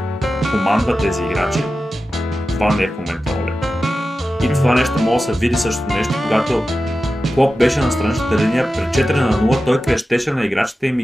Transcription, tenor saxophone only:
0.23 0.42 C4 medium
0.45 0.85 C#4 loud
0.83 1.38 A3 medium
1.37 1.59 G3 loud
1.57 1.93 A3 medium
3.62 3.82 C4 medium
3.83 4.23 C#4 loud
4.22 4.79 A3 medium
4.78 5.01 C#4 medium
4.99 5.34 E4 medium
5.90 6.10 F4 loud
6.12 6.70 D4 loud
6.69 7.25 E4 medium
7.61 7.80 E4 medium
7.82 8.15 D#4 medium
8.19 8.40 C#4 loud
8.38 8.97 E4 loud
8.96 9.52 F#4 medium
9.87 9.96 E4 medium

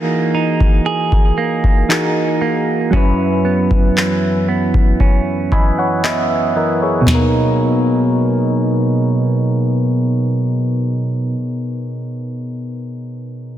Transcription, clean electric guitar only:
0.00 2.93 E3 medium
0.00 1.37 A#3 medium
0.00 0.33 D#4 medium
0.00 0.85 G#4 medium
0.35 1.88 D#4 medium
0.86 3.03 G#4 medium
1.38 2.40 A#3 medium
1.90 2.93 D#4 medium
2.42 3.04 A#3 medium
2.93 7.07 F#2 medium
2.93 4.99 C#4 medium
3.45 4.48 B3 medium
3.97 5.51 E3 medium
4.49 6.04 B3 medium
5.00 7.18 C#4 medium
5.52 6.54 E3 medium
6.04 7.15 B3 medium
6.56 7.09 E3 medium
7.01 11.35 B2 medium
7.09 11.43 F#3 medium
7.15 11.49 A#3 medium
7.21 11.55 D#4 medium

